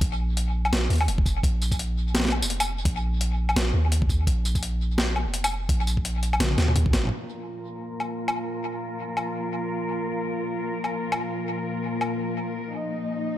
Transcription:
0.01 0.71 A#1 loud
0.01 kick loud
0.01 closed hi-hat medium
0.37 closed hi-hat medium
0.65 low woodblock soft
0.73 0.89 A#1 medium
0.73 snare loud
0.73 closed hi-hat medium
0.90 1.09 D#2 medium
0.90 closed hi-hat soft
0.93 closed hi-hat soft
0.96 closed hi-hat soft
0.98 closed hi-hat soft
1.01 closed hi-hat soft
1.01 low woodblock medium
1.02 closed hi-hat soft
1.05 closed hi-hat soft
1.06 1.42 F1 loud
1.06 closed hi-hat soft
1.08 closed hi-hat medium
1.18 kick loud
1.26 kick medium
1.26 tambourine soft
1.43 2.44 A#1 loud
1.43 kick loud
1.43 closed hi-hat medium
1.62 tambourine soft
1.72 kick medium
1.72 tambourine soft
1.79 closed hi-hat medium
2.15 snare loud
2.15 closed hi-hat medium
2.20 snare medium
2.25 snare medium
2.28 snare medium
2.28 low woodblock soft
2.42 2.84 F1 loud
2.42 tambourine medium
2.50 closed hi-hat medium
2.60 tambourine medium
2.60 low woodblock medium
2.85 3.55 A#1 loud
2.85 kick loud
2.85 closed hi-hat medium
3.21 closed hi-hat medium
3.49 low woodblock medium
3.56 3.73 A#1 medium
3.56 snare loud
3.56 closed hi-hat medium
3.74 4.26 D#2 medium
3.92 closed hi-hat medium
4.02 kick loud
4.09 kick medium
4.09 tambourine soft
4.27 5.28 A#1 loud
4.27 kick loud
4.27 closed hi-hat medium
4.45 tambourine soft
4.55 kick medium
4.55 tambourine soft
4.63 closed hi-hat medium
4.98 snare loud
5.16 low woodblock soft
5.26 5.68 F1 medium
5.34 closed hi-hat medium
5.44 tambourine medium
5.44 low woodblock medium
5.69 6.39 A#1 loud
5.69 kick loud
5.69 closed hi-hat medium
5.87 tambourine soft
5.97 kick medium
6.05 closed hi-hat medium
6.23 closed hi-hat soft
6.33 low woodblock medium
6.40 6.57 A#1 medium
6.40 snare loud
6.40 closed hi-hat medium
6.40 high tom medium
6.51 high tom medium
6.58 6.75 D#2 medium
6.58 snare medium
6.58 closed hi-hat soft
6.68 mid tom medium
6.76 6.95 D#2 loud
6.76 closed hi-hat medium
6.76 mid tom medium
6.86 kick loud
6.93 7.10 G#1 loud
6.93 kick medium
6.93 snare loud
6.93 closed hi-hat soft
6.93 tambourine soft
7.04 mid tom soft
7.05 mid tom medium
7.07 mid tom medium
7.09 13.37 A#2 medium
7.09 13.37 F3 medium
7.09 12.75 F4 medium
7.09 12.77 A#4 medium
7.09 mid tom medium
8.00 low woodblock soft
8.28 low woodblock medium
9.17 low woodblock soft
10.84 low woodblock soft
11.12 low woodblock medium
12.01 low woodblock soft
12.79 13.37 D#4 medium
12.79 13.37 D#5 medium

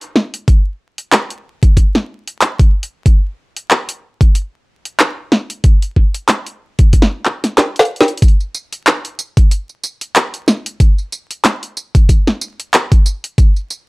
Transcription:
0.01 closed hi-hat soft
0.16 snare soft
0.34 closed hi-hat soft
0.48 kick loud
0.48 closed hi-hat medium
0.98 closed hi-hat soft
1.12 clap loud
1.12 snare soft
1.12 closed hi-hat medium
1.30 closed hi-hat soft
1.63 kick loud
1.63 closed hi-hat soft
1.77 kick medium
1.77 closed hi-hat medium
1.95 snare medium
2.27 closed hi-hat soft
2.41 clap loud
2.41 closed hi-hat medium
2.59 kick medium
2.59 closed hi-hat soft
2.83 closed hi-hat soft
3.06 kick loud
3.06 closed hi-hat medium
3.56 closed hi-hat soft
3.71 clap loud
3.89 closed hi-hat medium
4.21 kick loud
4.21 closed hi-hat soft
4.35 closed hi-hat medium
4.85 closed hi-hat soft
5.00 clap loud
5.00 closed hi-hat medium
5.32 snare medium
5.50 closed hi-hat soft
5.64 kick loud
5.64 closed hi-hat medium
5.82 closed hi-hat soft
5.96 kick medium
6.14 closed hi-hat medium
6.29 clap loud
6.29 snare soft
6.29 closed hi-hat medium
6.46 closed hi-hat soft
6.79 kick loud
6.79 closed hi-hat medium
6.93 kick medium
6.93 closed hi-hat medium
7.02 snare medium
7.25 clap medium
7.44 snare soft
7.44 closed hi-hat medium
7.58 snare medium
7.58 clap loud
7.58 closed hi-hat medium
7.76 snare medium
7.76 closed hi-hat soft
7.85 closed hi-hat soft
7.96 closed hi-hat soft
8.01 snare loud
8.08 closed hi-hat soft
8.17 closed hi-hat soft
8.22 kick loud
8.22 closed hi-hat medium
8.22 tambourine soft
8.28 closed hi-hat soft
8.40 tambourine soft
8.55 tambourine medium
8.73 closed hi-hat medium
8.73 tambourine soft
8.87 clap loud
8.87 closed hi-hat medium
8.87 tambourine soft
9.05 closed hi-hat soft
9.05 tambourine soft
9.19 tambourine medium
9.37 kick loud
9.37 closed hi-hat medium
9.37 tambourine soft
9.51 closed hi-hat medium
9.51 tambourine soft
9.69 tambourine soft
9.83 tambourine medium
10.01 closed hi-hat medium
10.01 tambourine soft
10.16 clap loud
10.16 closed hi-hat medium
10.16 tambourine soft
10.34 closed hi-hat soft
10.34 tambourine soft
10.48 snare medium
10.48 tambourine medium
10.66 closed hi-hat medium
10.66 tambourine soft
10.80 kick loud
10.80 closed hi-hat medium
10.80 tambourine soft
10.98 tambourine soft
11.12 tambourine medium
11.31 closed hi-hat medium
11.31 tambourine soft
11.45 clap loud
11.45 snare soft
11.45 closed hi-hat medium
11.45 tambourine soft
11.63 closed hi-hat soft
11.63 tambourine soft
11.77 tambourine medium
11.95 kick loud
11.95 closed hi-hat medium
11.95 tambourine soft
12.09 kick medium
12.09 closed hi-hat medium
12.09 tambourine soft
12.27 snare medium
12.27 tambourine soft
12.41 tambourine medium
12.60 closed hi-hat medium
12.60 tambourine soft
12.74 clap loud
12.74 closed hi-hat medium
12.74 tambourine soft
12.92 kick loud
12.92 closed hi-hat soft
12.92 tambourine soft
13.06 tambourine medium
13.24 closed hi-hat medium
13.24 tambourine soft
13.38 kick loud
13.38 closed hi-hat medium
13.38 tambourine soft
13.56 tambourine soft
13.70 tambourine medium

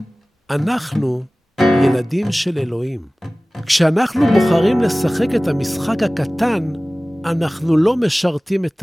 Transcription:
0.00 0.20 C#3 soft
0.00 0.22 G#3 medium
0.59 0.86 C#3 soft
0.59 0.88 G#3 soft
0.92 1.19 C#3 medium
0.92 1.21 G#3 medium
1.58 1.88 F#2 medium
1.58 1.90 C#3 medium
1.58 1.92 E3 medium
1.58 1.92 A3 medium
1.58 1.92 C#4 medium
1.58 1.92 F#4 medium
1.92 2.19 C#3 soft
1.92 2.19 E3 medium
2.23 2.51 F#2 medium
2.23 2.52 C#3 medium
2.27 2.53 E3 medium
2.57 2.84 F#2 soft
2.57 2.85 C#3 soft
2.57 2.86 E3 soft
3.22 3.50 F#2 soft
3.22 3.51 C#3 soft
3.22 3.52 E3 soft
3.55 3.83 F#2 medium
3.55 3.84 C#3 soft
3.55 3.85 E3 medium
4.16 7.98 F#2 medium
4.21 8.03 C#3 medium
4.21 8.07 E3 medium
4.28 8.10 A3 medium
4.32 8.14 C#4 medium
4.32 8.17 F#4 medium

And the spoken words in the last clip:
אנחנו ילדים של אלוהים. כשאנחנו בוחרים לשחק את המשחק הקטן, אנחנו לא משרתים את